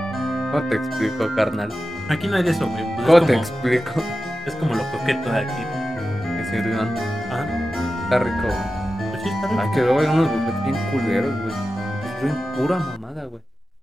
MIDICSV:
0, 0, Header, 1, 5, 480
1, 0, Start_track
1, 0, Key_signature, -4, "minor"
1, 0, Tempo, 513699
1, 126, Time_signature, 6, 3, 24, 8
1, 3004, Tempo, 501672
1, 7330, Key_signature, -3, "minor"
1, 10204, Tempo, 518135
1, 12263, End_track
2, 0, Start_track
2, 0, Title_t, "Flute"
2, 0, Program_c, 0, 73
2, 0, Note_on_c, 0, 79, 72
2, 110, Note_off_c, 0, 79, 0
2, 116, Note_on_c, 0, 87, 66
2, 789, Note_off_c, 0, 87, 0
2, 853, Note_on_c, 0, 91, 72
2, 909, Note_off_c, 0, 91, 0
2, 1100, Note_on_c, 0, 89, 66
2, 1336, Note_on_c, 0, 87, 57
2, 1350, Note_off_c, 0, 89, 0
2, 1580, Note_off_c, 0, 87, 0
2, 2303, Note_on_c, 0, 79, 54
2, 2971, Note_off_c, 0, 79, 0
2, 3018, Note_on_c, 0, 77, 52
2, 4456, Note_on_c, 0, 80, 58
2, 4470, Note_off_c, 0, 77, 0
2, 5160, Note_off_c, 0, 80, 0
2, 5166, Note_on_c, 0, 78, 55
2, 5875, Note_off_c, 0, 78, 0
2, 5882, Note_on_c, 0, 77, 63
2, 7295, Note_off_c, 0, 77, 0
2, 7327, Note_on_c, 0, 82, 73
2, 8042, Note_on_c, 0, 81, 61
2, 8056, Note_off_c, 0, 82, 0
2, 8508, Note_off_c, 0, 81, 0
2, 8767, Note_on_c, 0, 79, 67
2, 10170, Note_off_c, 0, 79, 0
2, 10200, Note_on_c, 0, 77, 56
2, 10898, Note_off_c, 0, 77, 0
2, 10910, Note_on_c, 0, 79, 52
2, 11620, Note_off_c, 0, 79, 0
2, 11641, Note_on_c, 0, 87, 53
2, 12263, Note_off_c, 0, 87, 0
2, 12263, End_track
3, 0, Start_track
3, 0, Title_t, "Oboe"
3, 0, Program_c, 1, 68
3, 0, Note_on_c, 1, 74, 80
3, 117, Note_off_c, 1, 74, 0
3, 123, Note_on_c, 1, 72, 84
3, 1318, Note_off_c, 1, 72, 0
3, 1598, Note_on_c, 1, 68, 59
3, 2035, Note_off_c, 1, 68, 0
3, 2066, Note_on_c, 1, 77, 60
3, 2303, Note_on_c, 1, 76, 63
3, 2317, Note_off_c, 1, 77, 0
3, 2768, Note_off_c, 1, 76, 0
3, 2774, Note_on_c, 1, 74, 60
3, 3003, Note_off_c, 1, 74, 0
3, 3011, Note_on_c, 1, 72, 70
3, 3489, Note_on_c, 1, 70, 60
3, 3503, Note_off_c, 1, 72, 0
3, 3728, Note_off_c, 1, 70, 0
3, 3735, Note_on_c, 1, 68, 68
3, 4203, Note_off_c, 1, 68, 0
3, 4214, Note_on_c, 1, 72, 60
3, 4447, Note_on_c, 1, 65, 70
3, 4461, Note_off_c, 1, 72, 0
3, 4691, Note_off_c, 1, 65, 0
3, 4701, Note_on_c, 1, 70, 62
3, 4940, Note_on_c, 1, 73, 67
3, 4954, Note_off_c, 1, 70, 0
3, 5175, Note_on_c, 1, 72, 76
3, 5189, Note_off_c, 1, 73, 0
3, 5641, Note_on_c, 1, 70, 71
3, 5655, Note_off_c, 1, 72, 0
3, 5887, Note_off_c, 1, 70, 0
3, 5899, Note_on_c, 1, 68, 81
3, 6368, Note_on_c, 1, 67, 70
3, 6382, Note_off_c, 1, 68, 0
3, 6604, Note_on_c, 1, 65, 76
3, 6618, Note_off_c, 1, 67, 0
3, 7091, Note_on_c, 1, 68, 76
3, 7106, Note_off_c, 1, 65, 0
3, 7337, Note_on_c, 1, 77, 88
3, 7351, Note_off_c, 1, 68, 0
3, 7809, Note_off_c, 1, 77, 0
3, 7815, Note_on_c, 1, 80, 84
3, 8053, Note_on_c, 1, 78, 84
3, 8067, Note_off_c, 1, 80, 0
3, 8386, Note_off_c, 1, 78, 0
3, 8526, Note_on_c, 1, 81, 75
3, 8759, Note_off_c, 1, 81, 0
3, 8768, Note_on_c, 1, 83, 88
3, 9236, Note_off_c, 1, 83, 0
3, 9257, Note_on_c, 1, 79, 77
3, 9485, Note_off_c, 1, 79, 0
3, 9491, Note_on_c, 1, 77, 74
3, 9722, Note_on_c, 1, 74, 68
3, 9736, Note_off_c, 1, 77, 0
3, 9960, Note_off_c, 1, 74, 0
3, 9965, Note_on_c, 1, 75, 68
3, 10202, Note_off_c, 1, 75, 0
3, 10208, Note_on_c, 1, 68, 75
3, 10671, Note_on_c, 1, 77, 73
3, 10685, Note_off_c, 1, 68, 0
3, 10912, Note_off_c, 1, 77, 0
3, 10921, Note_on_c, 1, 75, 69
3, 11027, Note_off_c, 1, 75, 0
3, 11157, Note_on_c, 1, 72, 60
3, 11396, Note_on_c, 1, 74, 62
3, 11410, Note_off_c, 1, 72, 0
3, 11646, Note_on_c, 1, 72, 68
3, 11660, Note_off_c, 1, 74, 0
3, 12263, Note_off_c, 1, 72, 0
3, 12263, End_track
4, 0, Start_track
4, 0, Title_t, "Harpsichord"
4, 0, Program_c, 2, 6
4, 125, Note_on_c, 2, 48, 53
4, 849, Note_on_c, 2, 60, 38
4, 855, Note_on_c, 2, 63, 39
4, 860, Note_on_c, 2, 67, 44
4, 1357, Note_off_c, 2, 48, 0
4, 1376, Note_off_c, 2, 60, 0
4, 1379, Note_off_c, 2, 63, 0
4, 1383, Note_off_c, 2, 67, 0
4, 1590, Note_on_c, 2, 41, 38
4, 1591, Note_on_c, 2, 65, 31
4, 1593, Note_on_c, 2, 60, 29
4, 1600, Note_on_c, 2, 68, 32
4, 1802, Note_off_c, 2, 41, 0
4, 1803, Note_off_c, 2, 60, 0
4, 1829, Note_on_c, 2, 43, 39
4, 2041, Note_off_c, 2, 43, 0
4, 2068, Note_on_c, 2, 44, 34
4, 2263, Note_off_c, 2, 65, 0
4, 2267, Note_off_c, 2, 68, 0
4, 2278, Note_off_c, 2, 44, 0
4, 2291, Note_on_c, 2, 43, 36
4, 2296, Note_on_c, 2, 64, 31
4, 2299, Note_on_c, 2, 58, 29
4, 2303, Note_on_c, 2, 70, 29
4, 2505, Note_off_c, 2, 43, 0
4, 2510, Note_off_c, 2, 58, 0
4, 2531, Note_on_c, 2, 45, 38
4, 2744, Note_off_c, 2, 45, 0
4, 2777, Note_on_c, 2, 41, 40
4, 2967, Note_off_c, 2, 64, 0
4, 2971, Note_off_c, 2, 70, 0
4, 2986, Note_off_c, 2, 41, 0
4, 3006, Note_on_c, 2, 56, 43
4, 3012, Note_on_c, 2, 44, 40
4, 3227, Note_off_c, 2, 44, 0
4, 3241, Note_off_c, 2, 56, 0
4, 3250, Note_on_c, 2, 49, 39
4, 3465, Note_off_c, 2, 49, 0
4, 3493, Note_on_c, 2, 53, 39
4, 3706, Note_off_c, 2, 53, 0
4, 3739, Note_on_c, 2, 56, 38
4, 3740, Note_on_c, 2, 60, 32
4, 3742, Note_on_c, 2, 68, 36
4, 3743, Note_on_c, 2, 65, 33
4, 3950, Note_off_c, 2, 56, 0
4, 3972, Note_on_c, 2, 53, 43
4, 4082, Note_off_c, 2, 60, 0
4, 4187, Note_off_c, 2, 53, 0
4, 4215, Note_on_c, 2, 51, 43
4, 4257, Note_off_c, 2, 68, 0
4, 4258, Note_off_c, 2, 65, 0
4, 4429, Note_off_c, 2, 51, 0
4, 4450, Note_on_c, 2, 49, 41
4, 4453, Note_on_c, 2, 61, 33
4, 4460, Note_on_c, 2, 65, 34
4, 4464, Note_on_c, 2, 68, 36
4, 4668, Note_off_c, 2, 49, 0
4, 4698, Note_on_c, 2, 48, 44
4, 4913, Note_off_c, 2, 48, 0
4, 4925, Note_on_c, 2, 49, 44
4, 5137, Note_off_c, 2, 61, 0
4, 5140, Note_off_c, 2, 65, 0
4, 5142, Note_off_c, 2, 68, 0
4, 5145, Note_off_c, 2, 49, 0
4, 5173, Note_on_c, 2, 51, 43
4, 5177, Note_on_c, 2, 60, 34
4, 5182, Note_on_c, 2, 66, 32
4, 5389, Note_off_c, 2, 51, 0
4, 5402, Note_on_c, 2, 48, 46
4, 5623, Note_off_c, 2, 48, 0
4, 5653, Note_on_c, 2, 44, 49
4, 5857, Note_off_c, 2, 60, 0
4, 5859, Note_off_c, 2, 66, 0
4, 5869, Note_off_c, 2, 44, 0
4, 5883, Note_on_c, 2, 41, 47
4, 6103, Note_off_c, 2, 41, 0
4, 6121, Note_on_c, 2, 43, 48
4, 6341, Note_off_c, 2, 43, 0
4, 6355, Note_on_c, 2, 46, 46
4, 6578, Note_off_c, 2, 46, 0
4, 6586, Note_on_c, 2, 44, 46
4, 6586, Note_on_c, 2, 61, 40
4, 6590, Note_on_c, 2, 65, 39
4, 6596, Note_on_c, 2, 68, 44
4, 6813, Note_off_c, 2, 44, 0
4, 6836, Note_on_c, 2, 43, 49
4, 7058, Note_off_c, 2, 43, 0
4, 7077, Note_on_c, 2, 39, 51
4, 7113, Note_off_c, 2, 61, 0
4, 7116, Note_off_c, 2, 65, 0
4, 7119, Note_off_c, 2, 68, 0
4, 7299, Note_off_c, 2, 39, 0
4, 7325, Note_on_c, 2, 65, 40
4, 7327, Note_on_c, 2, 41, 51
4, 7328, Note_on_c, 2, 60, 38
4, 7337, Note_on_c, 2, 68, 42
4, 7545, Note_off_c, 2, 41, 0
4, 7545, Note_off_c, 2, 60, 0
4, 7563, Note_on_c, 2, 43, 50
4, 7782, Note_off_c, 2, 43, 0
4, 7806, Note_on_c, 2, 39, 49
4, 8007, Note_off_c, 2, 65, 0
4, 8014, Note_off_c, 2, 68, 0
4, 8022, Note_off_c, 2, 39, 0
4, 8055, Note_on_c, 2, 60, 38
4, 8056, Note_on_c, 2, 42, 45
4, 8064, Note_on_c, 2, 63, 37
4, 8067, Note_on_c, 2, 69, 38
4, 8265, Note_off_c, 2, 60, 0
4, 8266, Note_off_c, 2, 42, 0
4, 8289, Note_on_c, 2, 43, 51
4, 8501, Note_off_c, 2, 43, 0
4, 8534, Note_on_c, 2, 45, 53
4, 8732, Note_off_c, 2, 63, 0
4, 8733, Note_off_c, 2, 69, 0
4, 8745, Note_off_c, 2, 45, 0
4, 8757, Note_on_c, 2, 62, 42
4, 8764, Note_on_c, 2, 67, 42
4, 8765, Note_on_c, 2, 43, 48
4, 8976, Note_off_c, 2, 62, 0
4, 8980, Note_off_c, 2, 43, 0
4, 9001, Note_on_c, 2, 44, 47
4, 9218, Note_off_c, 2, 44, 0
4, 9246, Note_on_c, 2, 47, 47
4, 9445, Note_off_c, 2, 67, 0
4, 9460, Note_off_c, 2, 47, 0
4, 9479, Note_on_c, 2, 60, 35
4, 9482, Note_on_c, 2, 48, 45
4, 9484, Note_on_c, 2, 63, 36
4, 9491, Note_on_c, 2, 67, 37
4, 9699, Note_off_c, 2, 48, 0
4, 9727, Note_on_c, 2, 46, 47
4, 9942, Note_off_c, 2, 46, 0
4, 9957, Note_on_c, 2, 43, 51
4, 10166, Note_off_c, 2, 60, 0
4, 10169, Note_off_c, 2, 63, 0
4, 10172, Note_off_c, 2, 67, 0
4, 10178, Note_off_c, 2, 43, 0
4, 10195, Note_on_c, 2, 44, 48
4, 10195, Note_on_c, 2, 60, 35
4, 10203, Note_on_c, 2, 65, 37
4, 10412, Note_off_c, 2, 44, 0
4, 10428, Note_on_c, 2, 46, 48
4, 10646, Note_off_c, 2, 46, 0
4, 10660, Note_on_c, 2, 44, 42
4, 10872, Note_off_c, 2, 60, 0
4, 10876, Note_off_c, 2, 65, 0
4, 10881, Note_off_c, 2, 44, 0
4, 10900, Note_on_c, 2, 43, 42
4, 10904, Note_on_c, 2, 59, 33
4, 10908, Note_on_c, 2, 62, 33
4, 10917, Note_on_c, 2, 67, 31
4, 11122, Note_off_c, 2, 43, 0
4, 11155, Note_on_c, 2, 44, 39
4, 11371, Note_off_c, 2, 44, 0
4, 11385, Note_on_c, 2, 47, 41
4, 11595, Note_off_c, 2, 59, 0
4, 11596, Note_off_c, 2, 62, 0
4, 11601, Note_off_c, 2, 67, 0
4, 11608, Note_off_c, 2, 47, 0
4, 11630, Note_on_c, 2, 48, 39
4, 11853, Note_off_c, 2, 48, 0
4, 11870, Note_on_c, 2, 50, 37
4, 12094, Note_off_c, 2, 50, 0
4, 12106, Note_on_c, 2, 53, 38
4, 12263, Note_off_c, 2, 53, 0
4, 12263, End_track
5, 0, Start_track
5, 0, Title_t, "Cello"
5, 0, Program_c, 3, 42
5, 0, Note_on_c, 3, 43, 67
5, 114, Note_off_c, 3, 43, 0
5, 119, Note_on_c, 3, 48, 66
5, 1366, Note_off_c, 3, 48, 0
5, 1585, Note_on_c, 3, 41, 48
5, 1825, Note_on_c, 3, 43, 47
5, 1839, Note_off_c, 3, 41, 0
5, 2056, Note_off_c, 3, 43, 0
5, 2061, Note_on_c, 3, 44, 43
5, 2136, Note_off_c, 3, 44, 0
5, 2292, Note_on_c, 3, 43, 45
5, 2522, Note_off_c, 3, 43, 0
5, 2528, Note_on_c, 3, 45, 47
5, 2761, Note_off_c, 3, 45, 0
5, 2767, Note_on_c, 3, 41, 51
5, 3000, Note_off_c, 3, 41, 0
5, 3005, Note_on_c, 3, 44, 52
5, 3243, Note_off_c, 3, 44, 0
5, 3257, Note_on_c, 3, 49, 45
5, 3493, Note_on_c, 3, 53, 49
5, 3507, Note_off_c, 3, 49, 0
5, 3722, Note_off_c, 3, 53, 0
5, 3727, Note_on_c, 3, 56, 48
5, 3804, Note_off_c, 3, 56, 0
5, 3969, Note_on_c, 3, 53, 50
5, 4046, Note_off_c, 3, 53, 0
5, 4214, Note_on_c, 3, 51, 52
5, 4448, Note_off_c, 3, 51, 0
5, 4460, Note_on_c, 3, 49, 55
5, 4537, Note_off_c, 3, 49, 0
5, 4697, Note_on_c, 3, 48, 57
5, 4931, Note_off_c, 3, 48, 0
5, 4939, Note_on_c, 3, 49, 49
5, 5168, Note_on_c, 3, 51, 53
5, 5182, Note_off_c, 3, 49, 0
5, 5405, Note_on_c, 3, 48, 52
5, 5420, Note_off_c, 3, 51, 0
5, 5643, Note_off_c, 3, 48, 0
5, 5649, Note_on_c, 3, 44, 58
5, 5883, Note_off_c, 3, 44, 0
5, 5889, Note_on_c, 3, 41, 62
5, 6115, Note_off_c, 3, 41, 0
5, 6121, Note_on_c, 3, 43, 58
5, 6352, Note_off_c, 3, 43, 0
5, 6357, Note_on_c, 3, 46, 57
5, 6604, Note_on_c, 3, 44, 57
5, 6619, Note_off_c, 3, 46, 0
5, 6839, Note_off_c, 3, 44, 0
5, 6844, Note_on_c, 3, 43, 57
5, 7075, Note_off_c, 3, 43, 0
5, 7081, Note_on_c, 3, 39, 64
5, 7315, Note_off_c, 3, 39, 0
5, 7320, Note_on_c, 3, 41, 63
5, 7561, Note_off_c, 3, 41, 0
5, 7572, Note_on_c, 3, 43, 63
5, 7803, Note_off_c, 3, 43, 0
5, 7809, Note_on_c, 3, 39, 61
5, 8043, Note_off_c, 3, 39, 0
5, 8052, Note_on_c, 3, 42, 57
5, 8128, Note_off_c, 3, 42, 0
5, 8290, Note_on_c, 3, 43, 62
5, 8520, Note_off_c, 3, 43, 0
5, 8528, Note_on_c, 3, 45, 61
5, 8605, Note_off_c, 3, 45, 0
5, 8766, Note_on_c, 3, 43, 62
5, 8842, Note_off_c, 3, 43, 0
5, 9003, Note_on_c, 3, 44, 59
5, 9238, Note_off_c, 3, 44, 0
5, 9248, Note_on_c, 3, 47, 53
5, 9325, Note_off_c, 3, 47, 0
5, 9476, Note_on_c, 3, 48, 57
5, 9553, Note_off_c, 3, 48, 0
5, 9723, Note_on_c, 3, 46, 60
5, 9959, Note_off_c, 3, 46, 0
5, 9964, Note_on_c, 3, 43, 59
5, 10203, Note_on_c, 3, 44, 54
5, 10217, Note_off_c, 3, 43, 0
5, 10435, Note_off_c, 3, 44, 0
5, 10441, Note_on_c, 3, 46, 56
5, 10667, Note_off_c, 3, 46, 0
5, 10673, Note_on_c, 3, 44, 47
5, 10747, Note_off_c, 3, 44, 0
5, 10913, Note_on_c, 3, 43, 50
5, 11148, Note_off_c, 3, 43, 0
5, 11153, Note_on_c, 3, 44, 49
5, 11392, Note_on_c, 3, 47, 47
5, 11405, Note_off_c, 3, 44, 0
5, 11632, Note_on_c, 3, 48, 47
5, 11645, Note_off_c, 3, 47, 0
5, 11869, Note_off_c, 3, 48, 0
5, 11875, Note_on_c, 3, 50, 48
5, 11949, Note_off_c, 3, 50, 0
5, 12122, Note_on_c, 3, 53, 45
5, 12196, Note_off_c, 3, 53, 0
5, 12263, End_track
0, 0, End_of_file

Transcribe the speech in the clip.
¿Cómo te explico, carnal? aquí no hay de eso, güey. Pues ¿Cómo es te explico? es como lo coqueto de aquí. Sí, güey. Es Irlán. Ajá. Está rico, güey. Sí, está rico. Ah, que luego hay unos buffets bien culeros, güey. Que te sirven pura mamada, güey.